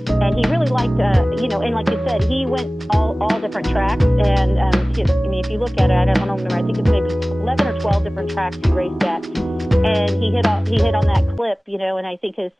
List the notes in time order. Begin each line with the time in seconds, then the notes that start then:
Already playing: B2 F#3 A3 C#4 D#4 G#4
0.06 B1 B2 F#3 A3 C#4 D#4 G#4 D#5, closed hi-hat, shaker
0.32 B1
0.43 B2, snare, shaker
0.66 shaker
0.77 B1 B2 F#3 A3 C#4 D#4 G#4, closed hi-hat, shaker
1.13 E2 E3 B3 D#4 F#4 G#4 B4, kick, shaker
1.37 shaker
1.50 closed hi-hat, shaker
1.86 C#5, snare, shaker
2.08 shaker
2.20 kick, closed hi-hat, shaker
2.47 G#4
2.58 shaker
2.81 shaker
2.92 D#2 B3 D#4 E4 F#4 B4, kick, closed hi-hat, shaker
3.29 snare, shaker
3.52 shaker
3.62 A#1 E3 B3 D#4 F#4 B4, closed hi-hat, shaker
3.88 shaker
4.00 B1 B2 F#3 A3 C#4 D#4 G#4 B4, kick, shaker
4.24 shaker
4.36 closed hi-hat, shaker
4.72 snare, shaker
4.94 shaker
5.05 C#5, kick, closed hi-hat, shaker
5.43 shaker
5.66 shaker
5.77 B1 B2 F#3 A3 C#4 D#4 B4, kick, closed hi-hat, shaker
6.15 snare, shaker
6.38 shaker
6.48 B2 F#3 A3 C#4 D#4 G#4, closed hi-hat, shaker
6.74 shaker
6.85 E2 E3 B3 D#4 F#4 G#4 B4, kick, shaker
7.09 shaker
7.22 closed hi-hat, shaker
7.58 C#5, snare, shaker
7.80 shaker
7.91 kick, closed hi-hat, shaker
8.18 G#4
8.29 shaker
8.52 shaker
8.63 D#2 B3 D#4 E4 F#4 G4, kick, closed hi-hat, shaker
8.72 G#4
9.00 snare, shaker
9.23 shaker
9.34 E2 E3 B3 D#4 F#4 B4, closed hi-hat, shaker
9.59 shaker
9.70 F#2 F#3 C#4 E4 G#4 B4, kick, shaker
9.95 shaker
10.08 closed hi-hat, shaker
10.43 snare, shaker
10.65 shaker
10.77 C#5, kick, closed hi-hat, shaker
11.01 kick, shaker
11.15 kick, shaker